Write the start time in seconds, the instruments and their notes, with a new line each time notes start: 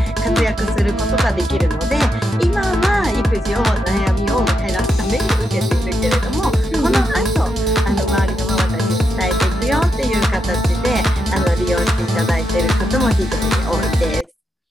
Already playing: synth drone E4 E5
0.06 analog synth bass G1, acid bass A3, closed hi-hat
0.17 analog synth bass G1, acid bass A3, cross-stick, open hi-hat
0.27 analog synth bass G1, acid bass A3, closed hi-hat
0.37 kick, cross-stick, clap, closed hi-hat
0.47 analog synth bass A1, acid bass A#3, closed hi-hat
0.58 analog synth bass A1, acid bass G3, open hi-hat
0.68 analog synth bass A1, acid bass A3, cross-stick, closed hi-hat
0.78 acid bass A#3, kick, closed hi-hat
0.88 analog synth bass A1, cross-stick, closed hi-hat
0.99 analog synth bass A1, acid bass A3, open hi-hat
1.09 analog synth bass A1, acid bass A3, closed hi-hat
1.19 acid bass A#3, kick, cross-stick, clap, closed hi-hat
1.30 analog synth bass C#2, acid bass G3, closed hi-hat
1.40 analog synth bass C#2, acid bass A3, cross-stick, open hi-hat
1.45 closed hi-hat
1.50 analog synth bass C#2, acid bass C#4, closed hi-hat
1.60 acid bass A3, synth drone G4, kick, closed hi-hat
1.71 analog synth bass A1, acid bass A3, cross-stick, closed hi-hat
1.81 analog synth bass A1, acid bass A3, open hi-hat
1.91 analog synth bass A1, acid bass A3, cross-stick, closed hi-hat
2.01 kick, clap, closed hi-hat
2.12 analog synth bass A2, acid bass A#3, closed hi-hat
2.22 analog synth bass A2, acid bass G3, cross-stick, open hi-hat
2.32 analog synth bass A2, acid bass A3, closed hi-hat
2.43 acid bass A#3, kick, cross-stick, closed hi-hat
2.53 analog synth bass A1, closed hi-hat
2.63 analog synth bass A1, acid bass A3, open hi-hat
2.73 analog synth bass A1, acid bass A3, cross-stick, closed hi-hat
2.84 acid bass A#3, kick, clap, closed hi-hat
2.94 analog synth bass A1, acid bass G3, cross-stick, closed hi-hat
3.04 analog synth bass A1, acid bass A3, open hi-hat
3.09 closed hi-hat
3.14 analog synth bass A1, acid bass C#4, closed hi-hat
3.25 acid bass A3, kick, cross-stick, closed hi-hat
3.35 analog synth bass G1, acid bass A3, closed hi-hat
3.45 analog synth bass G1, acid bass A3, cross-stick, open hi-hat
3.56 analog synth bass G1, acid bass A3, closed hi-hat
3.66 kick, clap, closed hi-hat
3.76 analog synth bass A1, acid bass A#3, cross-stick, closed hi-hat
3.86 analog synth bass A1, acid bass G3, open hi-hat
3.97 analog synth bass A1, acid bass A3, cross-stick, closed hi-hat
4.07 acid bass A#3, kick, closed hi-hat
4.17 analog synth bass A1, closed hi-hat
4.27 analog synth bass A1, acid bass C#4, cross-stick, open hi-hat
4.38 analog synth bass A1, acid bass A3, closed hi-hat
4.48 acid bass A3, kick, cross-stick, clap, closed hi-hat
4.58 analog synth bass A1, acid bass G3, closed hi-hat
4.69 analog synth bass A1, acid bass A3, closed hi-hat, open hi-hat
4.74 closed hi-hat
4.79 analog synth bass A1, acid bass A#3, cross-stick, closed hi-hat
4.84 closed hi-hat
4.89 acid bass A3, synth drone A3 A4, kick, cross-stick, closed hi-hat, crash, tambourine
4.99 analog synth bass A1, acid bass A3, closed hi-hat, tambourine
5.10 analog synth bass A1, acid bass A3, open hi-hat
5.20 analog synth bass A1, acid bass A3, cross-stick, closed hi-hat, tambourine
5.30 kick, clap, closed hi-hat, tambourine
5.40 analog synth bass A2, acid bass A#3, cross-stick, closed hi-hat, tambourine
5.51 analog synth bass A2, acid bass G3, open hi-hat
5.61 analog synth bass A2, acid bass A3, closed hi-hat, tambourine
5.71 acid bass A#3, kick, cross-stick, closed hi-hat, tambourine
5.82 analog synth bass A1, closed hi-hat, tambourine
5.92 analog synth bass A1, acid bass A3, cross-stick, open hi-hat
6.02 analog synth bass A1, acid bass A3, closed hi-hat, tambourine
6.12 acid bass A3, kick, clap, closed hi-hat, tambourine
6.23 analog synth bass A1, acid bass G3, cross-stick, closed hi-hat, tambourine
6.33 analog synth bass A1, acid bass A3, open hi-hat
6.38 closed hi-hat
6.43 analog synth bass A1, acid bass C#4, cross-stick, closed hi-hat, tambourine
6.53 acid bass A3, kick, closed hi-hat, tambourine
6.64 analog synth bass G1, acid bass A3, closed hi-hat, tambourine
6.74 analog synth bass G1, acid bass A3, cross-stick, open hi-hat
6.84 analog synth bass G1, acid bass A3, closed hi-hat, tambourine
6.95 kick, cross-stick, clap, closed hi-hat, tambourine
7.05 analog synth bass A1, acid bass A#3, closed hi-hat, tambourine
7.15 analog synth bass A1, acid bass G3, open hi-hat
7.25 analog synth bass A1, acid bass A3, cross-stick, closed hi-hat, tambourine
7.36 acid bass A#3, kick, closed hi-hat, tambourine
7.46 analog synth bass A1, cross-stick, closed hi-hat, tambourine
7.56 analog synth bass A1, acid bass A3, open hi-hat
7.67 analog synth bass A1, acid bass A3, closed hi-hat, tambourine
7.77 acid bass A3, kick, cross-stick, clap, closed hi-hat, tambourine
7.87 analog synth bass C#2, acid bass G3, closed hi-hat, tambourine
7.97 analog synth bass C#2, acid bass A3, cross-stick, open hi-hat, zap
8.03 closed hi-hat
8.08 analog synth bass C#2, acid bass C#4, closed hi-hat, tambourine
8.18 acid bass A3, kick, closed hi-hat, tambourine
8.28 analog synth bass A1, acid bass A3, cross-stick, closed hi-hat, tambourine
8.38 analog synth bass A1, acid bass A3, open hi-hat
8.49 analog synth bass A1, acid bass A3, cross-stick, closed hi-hat, tambourine
8.58 kick, clap, closed hi-hat, tambourine
8.69 analog synth bass A2, acid bass A#3, closed hi-hat, tambourine
8.80 analog synth bass A2, acid bass G3, cross-stick, open hi-hat
8.90 analog synth bass A2, acid bass A3, closed hi-hat, tambourine
9.00 acid bass A#3, kick, cross-stick, closed hi-hat, tambourine
9.10 analog synth bass A1, closed hi-hat, tambourine
9.21 analog synth bass A1, acid bass A3, open hi-hat
9.31 analog synth bass A1, acid bass A3, cross-stick, closed hi-hat, tambourine
9.41 acid bass A3, kick, clap, tambourine
9.51 analog synth bass A1, acid bass G3, cross-stick, closed hi-hat, tambourine
9.62 analog synth bass A1, acid bass A3, open hi-hat
9.67 closed hi-hat
9.72 analog synth bass A1, acid bass C#4, closed hi-hat, tambourine
9.82 acid bass A3, kick, cross-stick, closed hi-hat, tambourine
9.92 analog synth bass G1, acid bass A3, closed hi-hat, tambourine
10.03 analog synth bass G1, acid bass A3, cross-stick, open hi-hat
10.13 analog synth bass G1, acid bass A3, closed hi-hat, tambourine
10.23 kick, clap, closed hi-hat
10.34 analog synth bass A1, acid bass A#3, cross-stick, closed hi-hat, tambourine
10.44 analog synth bass A1, acid bass G3, open hi-hat
10.54 analog synth bass A1, acid bass A3, cross-stick, closed hi-hat, tambourine
10.64 acid bass A#3, kick, closed hi-hat, tambourine
10.75 analog synth bass A1, closed hi-hat, tambourine
10.85 analog synth bass A1, acid bass A3, cross-stick, open hi-hat
10.95 analog synth bass A1, acid bass A3, closed hi-hat, tambourine
11.06 acid bass A3, kick, cross-stick, clap, tambourine
11.16 analog synth bass C#2, acid bass G3, closed hi-hat, tambourine
11.26 analog synth bass C#2, acid bass A3, open hi-hat
11.31 closed hi-hat
11.36 analog synth bass C#2, acid bass C#4, cross-stick, closed hi-hat, tambourine
11.47 acid bass A3, synth drone G4, kick, cross-stick, closed hi-hat, ride, tambourine
11.56 analog synth bass A1, acid bass A3, closed hi-hat, tambourine
11.67 analog synth bass A1, acid bass A3, open hi-hat
11.77 analog synth bass A1, acid bass A3, cross-stick, closed hi-hat, tambourine
11.87 kick, clap, closed hi-hat, ride, tambourine
11.98 analog synth bass A2, acid bass A#3, cross-stick, closed hi-hat, tambourine
12.08 analog synth bass A2, acid bass G3, open hi-hat
12.19 analog synth bass A2, acid bass A3, closed hi-hat, tambourine
12.29 acid bass A#3, kick, cross-stick, closed hi-hat, ride, tambourine
12.39 analog synth bass A1, acid bass A3, closed hi-hat, tambourine
12.49 analog synth bass A1, acid bass A3, cross-stick, open hi-hat
12.59 analog synth bass A1, acid bass A3, closed hi-hat, tambourine
12.70 acid bass A3, kick, clap, closed hi-hat, ride, tambourine
12.80 analog synth bass A1, acid bass G3, cross-stick, closed hi-hat, tambourine
12.90 analog synth bass A1, acid bass A3, open hi-hat
12.96 closed hi-hat
13.00 analog synth bass A1, acid bass C#4, cross-stick, closed hi-hat, tambourine
13.11 acid bass A3, kick, closed hi-hat, ride, tambourine
13.21 analog synth bass G1, acid bass A3, closed hi-hat, tambourine
13.32 analog synth bass G1, acid bass A3, cross-stick, open hi-hat
13.42 analog synth bass G1, acid bass A3, closed hi-hat, tambourine
13.52 kick, cross-stick, clap, closed hi-hat, ride, tambourine
13.62 analog synth bass A1, acid bass A#3, closed hi-hat, tambourine
13.73 analog synth bass A1, acid bass G3, open hi-hat
13.83 analog synth bass A1, acid bass A3, cross-stick, closed hi-hat, tambourine
13.93 acid bass A#3, kick, closed hi-hat, ride, tambourine
14.04 analog synth bass A1, acid bass A3, cross-stick, closed hi-hat, tambourine
14.14 analog synth bass A1, acid bass A3, open hi-hat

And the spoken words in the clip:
活躍することができるので、今は育児を悩みを減らすために受けているけれども、うんこの後、あの、周りのママたちに伝えていくよっていう形で、あの、利用していただいている方も非常に多いです。